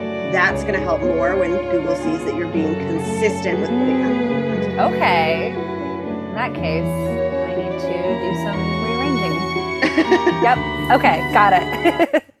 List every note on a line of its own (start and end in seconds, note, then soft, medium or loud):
0.00 0.46 F#2 soft
0.00 0.24 C#3 soft
0.00 0.53 A3 soft
0.00 0.53 C#4 soft
0.00 0.50 F#4 soft
0.00 0.53 F#4 soft
0.00 0.52 D5 medium
0.24 0.50 C#3 soft
0.48 2.50 C#2 soft
0.48 1.02 G#4 soft
0.48 2.02 C#5 medium
0.76 1.17 G#2 soft
1.01 1.43 B3 soft
1.01 2.51 F4 medium
1.27 1.68 D4 soft
1.54 1.94 F4 soft
1.79 2.20 D4 soft
2.02 2.45 B3 soft
2.02 2.55 G#4 soft
2.29 2.54 G#2 soft
2.51 4.50 F#2 soft
2.51 3.03 F#4 soft
2.51 3.53 A4 medium
2.79 3.18 C#3 soft
3.02 3.44 A3 soft
3.02 3.53 A4 soft
3.29 3.68 C#4 soft
3.52 3.93 F#4 soft
3.52 4.55 G#4 soft
3.52 6.03 B4 medium
3.80 4.19 C#4 soft
4.06 4.45 A3 soft
4.30 4.69 C#3 soft
4.53 6.51 F#2 soft
4.53 5.56 F#4 medium
4.80 5.19 A3 soft
5.05 5.44 C#3 soft
5.30 5.69 C#4 soft
5.54 6.03 E4 medium
5.54 5.95 F#4 soft
5.81 6.20 C#4 soft
6.04 6.45 A3 soft
6.04 6.57 D4 soft
6.32 6.56 C#3 soft
6.54 8.52 E2 soft
6.54 7.08 E4 soft
6.54 7.72 C#5 medium
6.83 7.22 E3 soft
7.06 7.47 A#3 soft
7.06 7.58 F#4 soft
7.32 7.71 C#4 soft
7.57 8.56 E4 medium
7.57 7.96 F#4 soft
7.71 7.80 D5 medium
7.78 7.89 C#5 medium
7.83 8.21 C#4 soft
7.87 7.97 B4 soft
7.96 8.06 C#5 soft
8.04 8.46 A#3 soft
8.04 8.55 A#5 medium
8.31 8.70 E3 soft
8.53 10.49 E2 soft
8.53 9.55 F#4 medium
8.53 10.06 C#6 medium
8.80 9.20 A#3 soft
9.05 9.45 E3 soft
9.30 9.70 C#4 soft
9.55 10.03 E4 medium
9.55 9.95 F#4 soft
9.82 10.20 C#4 soft
10.04 10.44 A#3 soft
10.04 10.55 G4 soft
10.04 10.52 A#5 medium
10.31 10.54 E3 soft
10.53 12.02 D2 soft
10.53 11.04 F#4 soft
10.53 12.02 B5 medium
10.79 11.20 D3 soft
11.04 11.46 B3 soft
11.04 11.59 F#4 medium
11.30 11.72 D4 soft
11.57 11.99 F#4 soft
11.57 12.02 G#4 medium
11.83 12.02 D4 soft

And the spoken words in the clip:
that's going to help more when Google sees that you're being consistent with. Mm, okay. In that case, I need to do some rearranging. Yep. Okay. Got it.